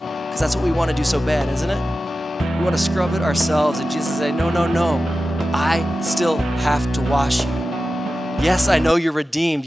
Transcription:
Already playing: overdriven electric guitar F#3 B3 F#4
0.07 overdriven electric guitar D4, cajon slap
0.40 picked electric bass B1, overdriven electric guitar B2, cajon bass
0.73 picked electric bass B1, overdriven electric guitar B3, cajon slap
1.06 overdriven electric guitar F#3, cajon slap
1.40 overdriven electric guitar D4, cajon slap
1.73 overdriven electric guitar F#4, cajon slap
2.06 overdriven electric guitar D4, cajon slap
2.40 overdriven electric guitar E2 G3 B3 E4, picked electric bass E2, cajon bass
2.73 overdriven electric guitar G3 B3, cajon slap
3.07 overdriven electric guitar E3 G3 B3, cajon slap
3.40 overdriven electric guitar G3 B3 E4, cajon slap
3.72 overdriven electric guitar G3 B3 F#4, cajon slap
4.05 overdriven electric guitar G3 B3 E4, cajon slap
4.39 picked electric bass E2, overdriven electric guitar E2 G3 B3 E4, cajon bass
4.72 picked electric bass E2, overdriven electric guitar G3 B3, cajon slap
5.06 overdriven electric guitar E3 G3 B3, cajon slap
5.39 overdriven electric guitar G3 B3 E4, cajon slap
5.73 overdriven electric guitar G3 B3 F#4, cajon slap
6.06 overdriven electric guitar G3 B3 E4, cajon slap
6.39 picked electric bass B1, overdriven electric guitar B2 F#3 B3 D4, cajon bass
6.72 overdriven electric guitar F#3 B3, cajon slap
7.06 overdriven electric guitar F#3 B3, cajon slap
7.39 overdriven electric guitar F#3 B3 D4, cajon slap
7.72 overdriven electric guitar F#3 B3 F#4, cajon slap
8.05 overdriven electric guitar F#3 B3 D4, cajon slap
8.38 picked electric bass B1, overdriven electric guitar B2 F#3 B3 D4, cajon bass
8.72 picked electric bass B1, overdriven electric guitar F#3 B3, cajon slap

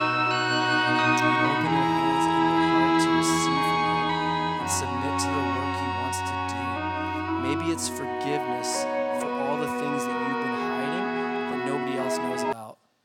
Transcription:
Already playing: cello B2, viola D#4, violin F#4 E6
0.29 viola D#4, violin F#4 F#6
0.99 violin D#6
1.21 violin C#6
1.45 violin B5
1.66 cello E2, viola E4, violin G#4 A#5
2.60 violin B5
3.07 violin C#6
3.56 viola D#4
4.09 violin B5
4.65 cello F#2, viola C#4, violin F#4 A#5
6.24 viola C#4
6.76 viola D#4
7.28 viola E4
7.79 viola B3, violin D#4 F#5, cello F#4
8.75 cello C#5
9.20 violin F#4 D#5, cello B4
10.12 cello A#4
10.58 cello G#4, violin E5
11.53 cello F#4
11.99 violin E4, cello G#4
12.45 violin D#4

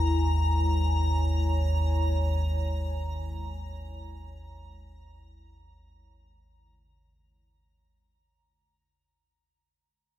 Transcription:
Already playing: synth drone G#1 D#2, analog synth pad G#3 E4 B4 G#5, ambient pad A#5
0.27 analog synth pad C#5
6.61 bronze metallophone C#3

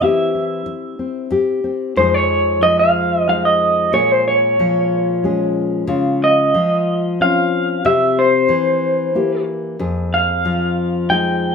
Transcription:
0.00 nylon-string guitar C3 E3 C4 E4 G4, clean electric guitar E5
0.35 nylon-string guitar E4
0.66 nylon-string guitar E3
0.99 nylon-string guitar C4
1.31 nylon-string guitar G2 G4
1.64 nylon-string guitar C4
1.96 nylon-string guitar F2 F3 G#3 D#4 G#4, clean electric guitar C5
2.14 clean electric guitar C#5
2.62 nylon-string guitar F3, clean electric guitar D#5
2.79 clean electric guitar F5
3.28 nylon-string guitar G#3 D#4 G#4, clean electric guitar F5
3.45 clean electric guitar D#5
3.93 nylon-string guitar A#2 G#4, clean electric guitar C#5
4.12 clean electric guitar C5
4.28 clean electric guitar C#5
4.59 nylon-string guitar F3
5.24 nylon-string guitar G#3 C#4 G#4
5.87 nylon-string guitar C#3 F4
6.24 clean electric guitar D#5
6.54 nylon-string guitar F3
7.20 nylon-string guitar C4 C#4 F4, clean electric guitar F5
7.85 nylon-string guitar C3 G4, clean electric guitar E5
8.19 clean electric guitar C5
8.49 nylon-string guitar E3
9.15 nylon-string guitar A#3 E4 G4
9.79 nylon-string guitar F2 G#4
10.14 clean electric guitar F5
10.45 nylon-string guitar F3
11.09 nylon-string guitar G#3 D#4 G#4, clean electric guitar G5

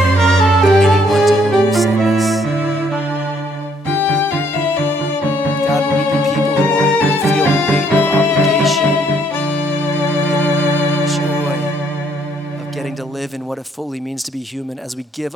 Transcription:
Already playing: cello F#2, viola C5, violin D5 C6
0.18 viola A#4, violin A#5
0.40 viola A4, violin A5
0.62 cello G2, viola G4, violin D5 G5
0.84 viola A4, violin A5
1.06 cello G#2, viola G#4, violin D5 G#5
1.52 cello A2, viola G4, violin D5 G5
1.74 viola F4, violin F5
1.97 viola E4, violin C#5 E5
2.44 cello D3, viola E4, violin D5 E5
2.91 viola D4, violin D5
3.85 cello D3, viola F4, violin G4 G5
4.08 cello D3, viola F4
4.31 cello D3, violin F4 F5, viola F4
4.53 cello D3, violin E4 E5, viola F4
4.77 cello D3, violin D4 D5, viola F4
4.99 cello D3, viola F4
5.22 cello D3, viola A3, violin C#4 C#5
5.45 cello D3, viola A3
5.67 cello D3, viola A3
5.90 cello D3, viola A3
6.11 cello D3, viola A3
6.34 cello D3, viola A3
6.56 cello D3, viola G3, violin A#4 A#5
6.79 cello D3, viola G3
7.00 cello D3, viola G3, violin A4 A5
7.22 cello D3, viola G3, violin G4 G5
7.45 cello D3, viola G3, violin F4 F5
7.68 cello D3, viola G3
7.89 cello D3, viola G3, violin E4 E5
8.12 cello D3, viola G3
8.36 cello D3, viola G3
8.59 cello D3, viola G3
8.83 cello D3, viola G3
9.08 cello D3, viola G3
9.32 cello D3, viola F3, violin D4 D5

